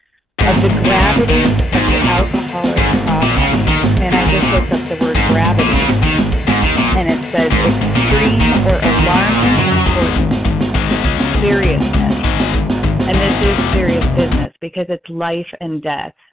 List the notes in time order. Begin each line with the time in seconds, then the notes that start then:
0.39 G#1 G#2, kick, crash
0.55 G#1 G#2, snare
0.69 G#1 G#2, crash
0.84 A#1 A#2, snare
0.99 C#2 C#3, kick, crash
1.15 G#1 G#2, snare
1.29 D#2 D#3, kick, crash
1.42 G#1 G#2, snare
1.46 G#2
1.59 kick, crash
1.72 G#1 G#2, snare
1.88 D#2 D#3, kick, crash
2.02 A#1 A#2, snare
2.18 kick, crash
2.34 snare
2.48 crash
2.64 snare
2.77 G#1 G#2, kick, crash
2.92 G#1 G#2, snare
3.07 G#1 G#2, crash
3.21 A#1 A#2, snare
3.36 C#2 C#3, kick, crash
3.52 G#1 G#2, snare
3.67 D#2 D#3, kick, crash
3.82 G#1 G#2, snare
3.97 kick, crash
4.11 G#1 G#2, snare
4.26 D#2 D#3, kick, crash
4.41 A#1 A#2, snare
4.56 kick, crash
4.72 snare
4.86 crash
5.01 snare
5.15 G#1 G#2, kick, crash
5.28 G#1 G#2, snare
5.43 G#1 G#2, crash
5.58 A#1 A#2, snare
5.73 C#2 C#3, kick, crash
5.88 G#1 G#2, snare
6.02 D#2 D#3, kick, crash
6.17 G#1 G#2, snare
6.32 kick, crash
6.47 G#1 G#2, snare
6.61 D#2 D#3, kick, crash
6.76 A#1 A#2, snare
6.92 kick, crash
7.09 snare
7.22 crash
7.38 snare
7.51 G#1 G#2, kick, crash
7.66 G#1 G#2, snare
7.81 G#1 G#2, crash
7.96 A#1 A#2, snare
8.10 C#2 C#3, kick, crash
8.25 G#1 G#2, snare
8.40 D#2 D#3, kick, crash
8.54 G#1 G#2, snare
8.69 kick, crash
8.83 G#1 G#2, snare
8.98 D#2 D#3, kick, crash
9.13 A#1 A#2, snare
9.29 snare
9.42 G#1 G#2, high tom
9.57 F#2 F#3, mid tom
9.72 floor tom
9.86 G#1 G#2 D#3 G#3, kick, open hi-hat
10.01 G#1, snare
10.16 G#1 G#2 D#3, kick, open hi-hat
10.31 G#1, snare
10.45 G#1 G#2 D#3, kick, open hi-hat
10.59 G#1, snare
10.74 G#1 G#2 D#3 G#3, kick, open hi-hat
10.91 snare
11.04 C#2 C#3 G#3 C#4, kick, open hi-hat
11.19 C#2, snare
11.34 C#2 C#3 G#3, kick, open hi-hat
11.49 C#2, snare
11.63 C#2 C#3 G#3, kick, open hi-hat
11.79 C#2, snare
11.94 C#2 C#3 G#3, kick, open hi-hat
12.10 snare
12.24 G#1 G#2 D#3 G#3, kick, open hi-hat
12.39 G#1, snare
12.54 G#1 G#2 D#3, kick, open hi-hat
12.70 G#1, snare
12.83 G#1 G#2 D#3, kick, open hi-hat
12.98 G#1, snare
13.13 G#1 G#2 D#3 G#3, kick, open hi-hat
13.29 snare
13.43 F1 F2 C3 F3, kick, open hi-hat
13.58 F1, snare
13.72 F1 F2 C3, kick, open hi-hat
13.88 F1, snare
14.01 F1 F2 C3, kick, open hi-hat
14.17 F1, snare
14.31 F1 F2 C3, kick, snare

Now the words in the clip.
of the gravity of the alcoholic problem. And I just looked up the word gravity, and it says extreme or alarming importance, seriousness, and this is serious business because it's life and death.